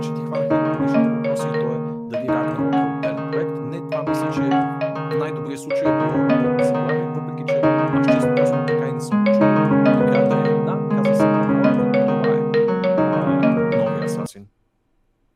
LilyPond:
<<
  \new Staff \with { instrumentName = "Marimba" } { \time 3/4 \key b \major \tempo 4 = 101 r8 cis''16 r8. dis''16 r16 cis''16 r16 ais'16 r16 | r8 dis''16 r8. fis''16 r16 dis''16 r16 ais'16 r16 | r8 dis''16 r8. fis''16 r16 dis''16 r16 ais'16 r16 | r8 cis''16 r8. dis''16 r16 cis''16 r16 ais'16 r16 |
r8 cis''16 r8. dis''16 r16 cis''16 r16 ais'16 r16 | r8 cis''16 r8. dis''16 r16 cis''16 r16 ais'16 r16 | r8 cis''16 r8. dis''16 r16 cis''16 r16 ais'16 r16 | ais'16 r16 cis''16 r8. dis''16 r16 cis''16 r16 ais'16 r16 | }
  \new Staff \with { instrumentName = "Grand piano" } { \time 3/4 \key b \major r8. dis'16 r16 cis'16 r4. | r8. dis'16 r16 cis'16 r4. | r8. dis'16 r16 cis'16 r4. | r8. dis'16 r16 cis'16 r16 b'16 r4 |
r8. dis'16 r16 cis'16 r16 b'16 r4 | r8. dis'16 r16 cis'16 r16 b'16 r4 | r8. dis'16 r16 cis'16 r16 b'16 r4 | r8. dis'16 r16 cis'16 r16 ais'16 r4 | }
  \new Staff \with { instrumentName = "Harp" } { \clef bass \time 3/4 \key b \major <cis dis ais b>8. cis16 dis8 ais8. dis8. | r8. cis16 dis8 cis'8. dis8.~ | dis8. cis16 dis8 cis'8. dis8. | r8. cis16 dis8 b8. dis8.~ |
dis8. cis16 dis8 b8. dis8. | r16 gis8 cis16 dis8 b8. dis8.~ | dis16 gis8 cis16 dis8 b8. dis8. | r16 fis8 cis16 dis8 ais8. dis8. | }
>>